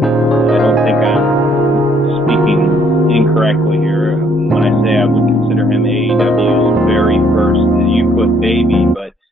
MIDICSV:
0, 0, Header, 1, 2, 480
1, 0, Start_track
1, 0, Tempo, 560748
1, 27, Time_signature, 4, 2, 24, 8
1, 7670, End_track
2, 0, Start_track
2, 0, Title_t, "Tine electric piano"
2, 0, Program_c, 0, 4
2, 0, Control_c, 0, 64, 127
2, 14, Note_on_c, 0, 46, 86
2, 19, Note_on_c, 0, 61, 69
2, 23, Note_on_c, 0, 63, 74
2, 25, Note_on_c, 0, 65, 78
2, 32, Note_on_c, 0, 68, 68
2, 34, Note_on_c, 0, 72, 84
2, 40, Control_c, 0, 64, 0
2, 204, Control_c, 0, 64, 127
2, 259, Note_off_c, 0, 68, 0
2, 265, Note_on_c, 0, 73, 62
2, 266, Note_off_c, 0, 72, 0
2, 269, Note_on_c, 0, 68, 57
2, 409, Note_off_c, 0, 73, 0
2, 411, Note_off_c, 0, 68, 0
2, 416, Note_on_c, 0, 75, 75
2, 420, Note_on_c, 0, 70, 66
2, 502, Note_off_c, 0, 75, 0
2, 504, Note_off_c, 0, 70, 0
2, 507, Note_on_c, 0, 77, 71
2, 511, Note_on_c, 0, 72, 63
2, 650, Note_off_c, 0, 77, 0
2, 652, Note_off_c, 0, 72, 0
2, 660, Note_on_c, 0, 80, 79
2, 665, Note_on_c, 0, 75, 64
2, 887, Note_off_c, 0, 80, 0
2, 890, Note_off_c, 0, 75, 0
2, 898, Note_on_c, 0, 82, 62
2, 904, Note_on_c, 0, 77, 56
2, 961, Note_off_c, 0, 46, 0
2, 964, Note_off_c, 0, 61, 0
2, 966, Note_off_c, 0, 63, 0
2, 967, Note_off_c, 0, 65, 0
2, 977, Note_on_c, 0, 49, 84
2, 981, Note_on_c, 0, 63, 74
2, 986, Note_on_c, 0, 65, 72
2, 991, Note_on_c, 0, 68, 71
2, 997, Note_on_c, 0, 70, 90
2, 1000, Control_c, 0, 64, 0
2, 1126, Note_off_c, 0, 82, 0
2, 1129, Note_off_c, 0, 77, 0
2, 1159, Control_c, 0, 64, 127
2, 1922, Note_off_c, 0, 49, 0
2, 1925, Note_off_c, 0, 63, 0
2, 1927, Note_off_c, 0, 65, 0
2, 1930, Note_off_c, 0, 68, 0
2, 1933, Note_off_c, 0, 70, 0
2, 1938, Note_on_c, 0, 51, 70
2, 1943, Note_on_c, 0, 60, 61
2, 1949, Note_on_c, 0, 65, 66
2, 1953, Note_on_c, 0, 66, 69
2, 1957, Control_c, 0, 64, 0
2, 1958, Note_on_c, 0, 70, 83
2, 2085, Control_c, 0, 64, 127
2, 3828, Note_off_c, 0, 51, 0
2, 3831, Note_off_c, 0, 60, 0
2, 3834, Note_off_c, 0, 65, 0
2, 3836, Note_off_c, 0, 66, 0
2, 3838, Note_off_c, 0, 70, 0
2, 3850, Note_on_c, 0, 46, 76
2, 3855, Note_on_c, 0, 56, 71
2, 3861, Note_on_c, 0, 60, 69
2, 3863, Note_on_c, 0, 61, 68
2, 3867, Note_on_c, 0, 63, 64
2, 3871, Note_on_c, 0, 65, 80
2, 3876, Control_c, 0, 64, 0
2, 4047, Control_c, 0, 64, 127
2, 5040, Note_off_c, 0, 60, 0
2, 5041, Note_off_c, 0, 61, 0
2, 5043, Note_off_c, 0, 63, 0
2, 5045, Note_off_c, 0, 65, 0
2, 5217, Note_on_c, 0, 72, 59
2, 5222, Note_on_c, 0, 65, 50
2, 5299, Note_off_c, 0, 65, 0
2, 5302, Note_off_c, 0, 72, 0
2, 5302, Note_on_c, 0, 75, 67
2, 5303, Note_on_c, 0, 70, 63
2, 5309, Note_on_c, 0, 65, 54
2, 5448, Note_off_c, 0, 70, 0
2, 5451, Note_off_c, 0, 65, 0
2, 5459, Note_on_c, 0, 68, 66
2, 5462, Note_on_c, 0, 63, 58
2, 5543, Note_off_c, 0, 68, 0
2, 5545, Note_off_c, 0, 63, 0
2, 5547, Note_on_c, 0, 65, 66
2, 5552, Note_on_c, 0, 60, 59
2, 5690, Note_off_c, 0, 65, 0
2, 5693, Note_off_c, 0, 60, 0
2, 5697, Note_on_c, 0, 63, 60
2, 5703, Note_on_c, 0, 58, 51
2, 5745, Note_off_c, 0, 46, 0
2, 5747, Note_off_c, 0, 56, 0
2, 5751, Note_off_c, 0, 75, 0
2, 5776, Note_on_c, 0, 39, 73
2, 5777, Note_off_c, 0, 58, 0
2, 5781, Note_on_c, 0, 54, 64
2, 5787, Note_on_c, 0, 58, 68
2, 5792, Note_on_c, 0, 60, 73
2, 5796, Note_on_c, 0, 65, 82
2, 5797, Control_c, 0, 64, 0
2, 5925, Note_off_c, 0, 63, 0
2, 5942, Control_c, 0, 64, 127
2, 7428, Note_off_c, 0, 39, 0
2, 7431, Note_off_c, 0, 54, 0
2, 7433, Note_off_c, 0, 58, 0
2, 7436, Note_off_c, 0, 60, 0
2, 7438, Note_off_c, 0, 65, 0
2, 7465, Note_on_c, 0, 39, 53
2, 7467, Note_on_c, 0, 54, 50
2, 7469, Note_on_c, 0, 58, 51
2, 7472, Note_on_c, 0, 60, 52
2, 7475, Note_on_c, 0, 65, 58
2, 7670, Note_off_c, 0, 39, 0
2, 7670, Note_off_c, 0, 54, 0
2, 7670, Note_off_c, 0, 58, 0
2, 7670, Note_off_c, 0, 60, 0
2, 7670, Note_off_c, 0, 65, 0
2, 7670, End_track
0, 0, End_of_file